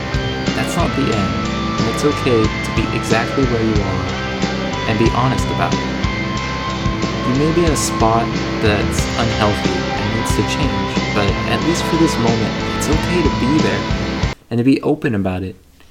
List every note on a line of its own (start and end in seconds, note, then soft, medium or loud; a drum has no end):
0.00 0.45 C3 medium
0.00 0.46 G3 loud
0.00 0.47 C4 medium
0.12 0.39 C2 medium
0.12 0.47 G5 medium
0.12 kick medium
0.12 ride medium
0.45 0.71 C2 medium
0.45 0.79 C3 medium
0.45 0.78 G3 medium
0.45 0.80 C4 medium
0.45 0.78 F5 medium
0.45 snare loud
0.45 ride medium
0.78 1.05 C2 medium
0.78 1.11 A2 medium
0.78 1.12 E3 loud
0.78 1.12 A3 medium
0.78 1.44 E5 loud
0.78 kick loud
0.78 ride medium
1.11 1.37 C2 medium
1.11 1.76 A2 medium
1.11 1.78 E3 loud
1.11 1.77 A3 loud
1.11 ride medium
1.43 1.69 C2 medium
1.43 2.46 D5 medium
1.43 ride medium
1.77 2.02 C2 medium
1.77 2.09 A2 medium
1.77 2.10 E3 medium
1.77 2.10 A3 medium
1.77 snare medium
1.77 ride medium
2.09 2.35 G1 medium
2.09 2.42 A2 medium
2.09 2.43 E3 medium
2.09 2.43 A3 medium
2.09 ride medium
2.43 2.69 C2 medium
2.43 3.09 A2 medium
2.43 3.10 E3 medium
2.43 3.10 A3 medium
2.43 2.77 C5 medium
2.43 kick loud
2.43 ride loud
2.76 3.02 C2 medium
2.76 3.38 E5 medium
2.76 kick medium
2.76 ride medium
3.06 3.32 C2 medium
3.06 3.41 A2 medium
3.06 ride loud
3.11 3.43 E3 medium
3.11 3.43 A3 medium
3.11 snare loud
3.43 3.68 C2 medium
3.43 3.73 A2 medium
3.43 3.75 E3 medium
3.43 3.74 A3 loud
3.43 kick medium
3.43 ride medium
3.75 4.00 C2 loud
3.75 4.40 C3 medium
3.75 4.40 G3 loud
3.75 4.41 C4 medium
3.75 kick loud
3.75 ride medium
4.07 4.32 C2 medium
4.07 4.75 G4 medium
4.07 ride medium
4.40 4.65 C2 medium
4.40 4.73 C3 medium
4.40 4.72 G3 medium
4.40 4.73 C4 medium
4.40 snare loud
4.40 ride medium
4.72 4.97 G1 medium
4.72 5.05 C3 medium
4.72 5.04 G3 medium
4.72 5.06 C4 medium
4.72 5.67 B4 loud
4.72 ride medium
5.05 5.31 C2 medium
5.05 5.71 C3 medium
5.05 5.70 G3 medium
5.05 5.72 C4 medium
5.05 kick loud
5.05 ride loud
5.38 5.64 C2 medium
5.38 kick medium
5.38 ride medium
5.71 5.96 C2 medium
5.71 6.03 C3 medium
5.71 6.02 G3 medium
5.71 6.04 C4 medium
5.71 5.81 B4 loud
5.71 snare loud
5.71 ride loud
6.03 6.29 C2 medium
6.03 6.36 A2 medium
6.03 6.36 E3 medium
6.03 6.36 A3 loud
6.03 8.29 C5 loud
6.03 kick loud
6.03 ride medium
6.35 6.61 C2 medium
6.35 7.00 A2 medium
6.35 7.01 E3 medium
6.35 7.01 A3 loud
6.35 ride medium
6.67 6.93 C2 loud
6.67 ride medium
6.86 kick medium
7.01 7.26 C2 medium
7.01 7.32 A2 medium
7.01 7.33 E3 medium
7.01 7.33 A3 medium
7.01 snare loud
7.01 ride medium
7.33 7.59 G1 medium
7.33 7.65 A2 medium
7.33 7.65 E3 medium
7.33 7.66 A3 medium
7.33 ride medium
7.66 7.92 C2 medium
7.66 8.30 A2 medium
7.66 8.31 E3 medium
7.66 8.31 A3 medium
7.66 kick loud
7.66 ride medium
8.00 8.25 C2 medium
8.00 kick medium
8.00 ride medium
8.31 8.57 C2 medium
8.31 8.63 A2 medium
8.31 8.63 E3 medium
8.31 8.64 A3 medium
8.31 snare medium
8.64 8.91 C2 medium
8.64 8.96 A2 medium
8.64 8.96 E3 medium
8.64 8.96 A3 medium
8.64 mid tom medium
8.82 floor tom medium
8.97 9.24 C2 medium
8.97 9.64 C3 medium
8.97 14.19 E3 medium
8.97 9.63 G3 loud
8.97 9.64 C4 loud
8.97 14.33 C4 medium
8.97 11.26 G4 medium
8.97 kick loud
8.97 crash loud
8.97 crash medium
9.30 9.56 C2 medium
9.30 9.99 G4 medium
9.30 crash medium
9.62 9.88 C2 medium
9.62 9.96 C3 medium
9.62 9.96 G3 loud
9.62 9.97 C4 medium
9.62 snare loud
9.62 crash medium
9.95 10.21 G1 medium
9.95 10.29 C3 medium
9.95 10.29 G3 medium
9.95 10.30 C4 loud
9.95 10.94 B4 loud
9.95 crash medium
10.29 10.55 C2 medium
10.29 10.95 C3 medium
10.29 10.94 G3 loud
10.29 10.96 C4 loud
10.29 kick loud
10.29 crash medium
10.63 10.88 C2 medium
10.63 kick medium
10.63 crash medium
10.95 11.20 C2 medium
10.95 11.28 C3 medium
10.95 11.26 G3 medium
10.95 11.28 C4 medium
10.95 11.61 C5 loud
10.95 snare loud
10.95 crash medium
11.28 11.53 C2 medium
11.28 11.60 A2 loud
11.28 11.61 E3 loud
11.28 11.61 A3 loud
11.28 14.20 A4 medium
11.28 kick loud
11.28 crash medium
11.61 11.86 C2 medium
11.61 12.25 A2 medium
11.61 12.26 E3 loud
11.61 12.25 A3 loud
11.61 12.26 B4 loud
11.61 crash medium
11.93 12.18 C2 loud
11.93 crash medium
12.26 12.51 C2 medium
12.26 12.57 A2 medium
12.26 12.59 E3 medium
12.26 12.59 A3 medium
12.26 12.60 A4 medium
12.26 snare loud
12.26 crash medium
12.58 12.83 G1 loud
12.58 12.90 A2 medium
12.58 12.91 E3 medium
12.58 12.91 A3 loud
12.58 12.93 A4 medium
12.58 crash medium
12.91 13.17 C2 medium
12.91 13.56 A2 medium
12.91 13.57 E3 medium
12.91 13.57 A3 loud
12.91 13.87 B4 medium
12.91 kick loud
12.91 crash medium
13.25 13.49 C2 medium
13.25 kick medium
13.25 crash medium
13.57 13.82 C2 medium
13.57 13.87 A2 medium
13.57 13.89 E3 medium
13.57 13.88 A3 medium
13.57 snare loud
13.57 crash medium
13.88 14.15 C2 loud
13.88 14.20 A2 medium
13.88 14.21 E3 medium
13.88 14.20 A3 medium
13.88 kick medium
13.88 crash medium
14.21 14.33 C2 loud
14.21 14.33 C3 medium
14.21 14.33 E3 medium
14.21 14.33 G3 medium
14.21 14.33 C4 loud
14.21 14.33 G4 medium
14.21 kick loud
14.21 crash medium